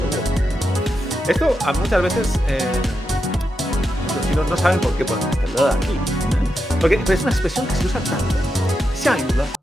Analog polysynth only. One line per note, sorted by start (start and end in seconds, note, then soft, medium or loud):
0.10 1.09 E3 medium
0.10 1.09 G#3 medium
0.10 1.10 B3 medium
0.10 1.10 C#4 loud
1.60 2.07 F#3 medium
1.60 2.07 A#3 medium
1.60 2.08 B3 medium
1.60 2.08 C#4 loud
2.10 2.23 F#3 loud
2.10 2.23 A#3 medium
2.10 2.23 B3 medium
2.10 2.23 C#4 loud
2.59 2.79 F#3 loud
2.59 2.79 A#3 medium
2.59 2.79 B3 medium
2.59 2.79 F#4 loud
3.23 3.33 F#3 medium
3.23 3.33 A#3 medium
3.23 3.33 B3 medium
3.23 3.33 C#4 loud
3.58 4.06 F#3 medium
3.58 4.06 G#3 medium
3.58 4.06 B3 medium
3.58 4.06 C#4 loud
4.07 5.31 F#3 loud
4.07 5.31 G#3 medium
4.07 5.31 B3 medium
4.07 5.32 C#4 loud
5.57 6.04 D3 medium
5.57 6.04 F#3 medium
5.57 6.04 B3 medium
5.57 6.05 C#4 medium
6.06 6.20 D3 loud
6.06 6.20 F#3 medium
6.06 6.20 B3 medium
6.06 6.20 C#4 loud
6.70 6.91 D3 medium
6.70 6.92 F#3 medium
6.70 6.92 B3 medium
6.70 6.92 D4 medium
6.94 7.29 D3 medium
6.94 7.29 F#3 medium
6.94 7.30 B3 medium
7.55 8.02 E3 medium
7.55 8.02 G#3 medium
7.55 8.03 B3 medium
7.55 8.03 C#4 loud
8.04 9.02 E3 medium
8.04 9.03 G#3 medium
8.04 9.03 B3 medium
8.04 9.04 C#4 loud